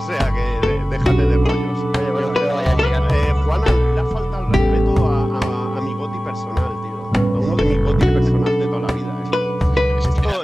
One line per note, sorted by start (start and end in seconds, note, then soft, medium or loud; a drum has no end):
0.00 0.99 A2 medium
0.00 1.01 G3 medium
0.00 1.02 B3 medium
0.00 1.03 C#4 medium
0.00 1.05 A4 medium
0.00 10.32 A4 medium
0.00 1.02 G5 medium
0.00 1.02 B5 medium
0.00 1.02 C#6 medium
0.20 0.57 G1 medium
0.20 cajon slap loud
0.63 1.00 F#1 medium
0.63 0.75 A4 medium
0.63 cajon slap soft
1.01 4.47 B2 medium
1.01 4.49 F#3 medium
1.06 1.43 B1 loud
1.06 4.50 C#4 medium
1.06 4.51 D4 medium
1.06 1.42 F#4 loud
1.06 4.50 F#5 medium
1.06 4.50 B5 medium
1.06 4.50 D6 medium
1.06 cajon bass loud
1.12 1.17 G4 medium
1.18 4.56 A4 medium
1.46 1.49 G#4 medium
1.46 2.32 A4 loud
1.52 cajon slap soft
1.94 cajon slap loud
2.35 2.48 B4 loud
2.35 cajon slap soft
2.66 3.64 C#2 loud
2.66 cajon bass medium
2.79 3.62 B4 loud
3.10 cajon bass medium
3.23 cajon bass medium
3.66 4.05 B1 medium
3.66 4.53 A4 loud
3.66 cajon slap loud
4.11 4.48 E1 medium
4.11 cajon slap soft
4.48 7.08 A2 medium
4.48 7.09 G3 medium
4.53 4.91 A1 loud
4.53 7.10 B3 medium
4.53 7.12 C#4 medium
4.53 6.24 G4 loud
4.53 7.98 G5 medium
4.53 10.32 B5 medium
4.53 7.98 C#6 medium
4.53 cajon bass loud
4.59 7.13 A4 medium
4.96 5.21 A1 loud
4.96 cajon bass loud
5.42 cajon slap loud
5.83 cajon slap soft
6.12 cajon slap soft
6.26 cajon slap soft
6.57 cajon bass loud
6.57 cajon slap soft
6.71 cajon slap soft
7.02 cajon slap soft
7.11 7.52 G1 medium
7.11 8.00 A2 medium
7.11 8.01 G3 medium
7.11 8.01 B3 medium
7.11 cajon slap loud
7.15 7.99 C#4 medium
7.15 8.03 B4 medium
7.59 7.96 F#1 medium
7.59 7.99 A4 medium
7.95 10.32 B2 medium
7.95 10.32 F#3 medium
8.01 8.39 B1 loud
8.01 10.32 C#4 medium
8.01 10.32 D4 medium
8.01 8.46 F#4 loud
8.01 10.32 F#5 medium
8.01 10.32 D6 medium
8.01 cajon bass loud
8.06 10.32 A4 medium
8.46 9.35 A4 medium
8.46 cajon slap soft
8.89 cajon slap loud
9.30 9.73 B4 loud
9.30 cajon slap soft
9.61 10.32 C#2 medium
9.61 cajon bass loud
9.74 10.32 B4 loud
9.74 cajon slap soft
10.05 cajon bass medium
10.18 cajon bass medium